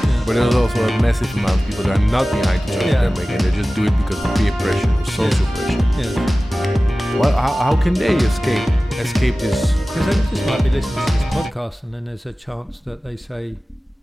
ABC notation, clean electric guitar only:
X:1
M:4/4
L:1/16
Q:"Swing 16ths" 1/4=125
K:Cm
V:1 name="Clean electric guitar"
[EBc]2 z [EBc] z4 [EBc] z6 z | [EBc]2 z [EBc] z4 [EBc] z6 z | [DGc]2 z [DGc] z4 [DGc] z6 z | [DGc]2 z [DGc] z4 [DGc] z d2 f2 =a2 |
[EBc]2 z [EBc] z4 [EBc] z6 z | [EBc]2 z [EBc] z4 [EBc] z c e g2 g2 |]